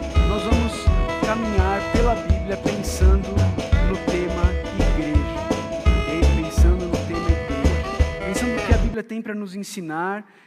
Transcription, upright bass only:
0.00 0.09 C#2 medium
0.16 0.28 A1 medium
0.36 muted upright bass stroke medium
0.51 0.64 D#2 loud
0.71 muted upright bass stroke medium
0.87 1.00 E1 medium
1.08 muted upright bass stroke medium
1.23 1.35 B1 loud
1.43 1.52 C#2 medium
1.58 1.71 C#2 medium
1.80 1.88 G#1 medium
1.94 2.07 E1 medium
2.14 muted upright bass stroke medium
2.30 2.42 B1 loud
2.50 2.59 A2 medium
2.65 2.77 G#2 medium
2.86 2.95 D#2 medium
3.01 3.14 B1 medium
3.21 muted upright bass stroke medium
3.36 3.49 F#2 loud
3.57 muted upright bass stroke medium
3.73 3.85 E1 medium
3.92 muted upright bass stroke medium
4.07 4.20 B1 loud
4.28 4.37 C#2 medium
4.43 4.56 C#2 medium
4.63 4.73 G#1 medium
4.79 4.91 E1 medium
5.00 muted upright bass stroke medium
5.15 5.28 A1 loud
5.35 5.44 F#2 medium
5.50 5.63 F#2 medium
5.71 5.80 C#2 medium
5.86 5.99 A1 medium
6.07 muted upright bass stroke medium
6.21 6.34 C#2 medium
6.42 muted upright bass stroke medium
6.58 6.70 B1 medium
6.78 muted upright bass stroke medium
6.93 7.05 F#2 medium
7.14 7.23 A2 medium
7.29 7.41 G#2 medium
7.49 7.58 D#2 medium
7.64 7.77 D#2 loud
7.86 muted upright bass stroke medium
8.00 8.12 E1 loud
8.21 8.30 C#2 medium
8.36 8.49 C#2 medium
8.57 8.66 G#1 medium
8.71 8.84 E1 medium

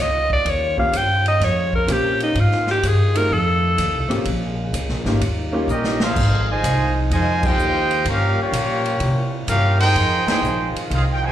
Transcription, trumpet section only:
5.70 6.00 C#4 medium
5.70 5.99 G4 medium
5.70 6.00 A#4 medium
5.70 6.00 D#5 medium
6.02 6.46 D#4 medium
6.02 6.46 G#4 medium
6.02 6.46 C5 medium
6.02 6.46 F5 loud
6.50 6.97 F4 loud
6.50 6.97 C5 loud
6.50 6.97 D#5 loud
6.50 6.97 G#5 loud
7.12 7.42 F4 medium
7.12 7.42 C5 medium
7.12 7.42 D#5 medium
7.12 7.42 G#5 loud
7.45 8.07 F4 loud
7.45 8.07 C5 loud
7.45 8.07 D#5 loud
7.45 8.07 G5 loud
8.09 8.38 C#4 medium
8.09 8.38 G4 medium
8.09 8.38 A#4 medium
8.09 8.38 F5 loud
8.42 9.35 A#3 medium
8.42 9.03 F4 medium
8.42 9.35 G4 medium
8.42 9.35 C#5 loud
9.48 9.78 C#4 loud
9.48 9.79 G4 medium
9.48 9.79 A#4 loud
9.48 9.79 F5 loud
9.80 10.25 D#4 loud
9.80 10.25 G#4 loud
9.80 10.25 C5 loud
9.80 10.25 G5 loud
10.28 10.72 D#4 medium
10.28 10.73 G#4 medium
10.28 10.72 C5 loud
10.28 10.72 G5 loud
10.93 11.03 D#4 medium
10.93 11.04 G#4 medium
10.93 11.03 C5 medium
10.93 11.03 F5 medium
11.13 11.23 G5 medium
11.24 11.31 D#4 loud
11.24 11.31 C5 loud
11.24 11.31 G5 loud
11.24 11.31 G#5 loud

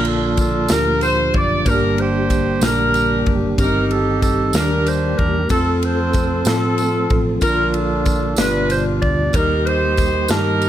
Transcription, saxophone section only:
0.00 0.67 D4 medium
0.00 0.67 F4 medium
0.08 0.38 A4 medium
0.40 0.69 A4 medium
0.71 1.03 A#4 loud
1.03 1.32 C5 loud
1.35 1.67 D5 loud
1.67 2.59 D4 medium
1.67 2.00 G4 medium
1.67 1.98 A#4 loud
1.99 2.65 G4 medium
1.99 2.63 C5 loud
2.64 3.56 D4 medium
2.64 3.56 G4 medium
2.64 3.35 A#4 loud
3.60 4.52 D#4 medium
3.60 4.52 G4 medium
3.60 3.89 A#4 loud
3.91 4.21 A4 medium
4.23 4.52 A4 loud
4.55 5.47 D4 medium
4.55 5.48 G4 medium
4.55 4.87 A#4 loud
4.87 5.19 C5 medium
5.18 5.50 A#4 medium
5.51 6.44 C4 medium
5.51 5.85 F4 medium
5.51 5.80 A4 medium
5.84 6.47 F4 medium
5.84 6.45 A4 medium
5.84 6.47 C5 loud
6.46 7.25 C4 medium
6.46 7.25 F4 medium
6.46 7.18 A4 medium
7.42 8.35 D4 medium
7.42 8.35 F4 medium
7.42 7.72 A#4 loud
7.74 8.05 A4 medium
8.06 8.36 A4 medium
8.38 9.31 D4 medium
8.38 9.31 F4 medium
8.38 8.70 B4 loud
8.70 8.84 C5 loud
9.02 9.32 D5 medium
9.34 9.66 D#4 medium
9.34 9.66 G4 medium
9.34 9.66 A#4 medium
9.65 10.31 D#4 medium
9.65 10.30 G4 medium
9.65 10.30 C5 medium
10.30 10.68 D#4 medium
10.30 10.68 G4 medium
10.30 10.68 A#4 medium

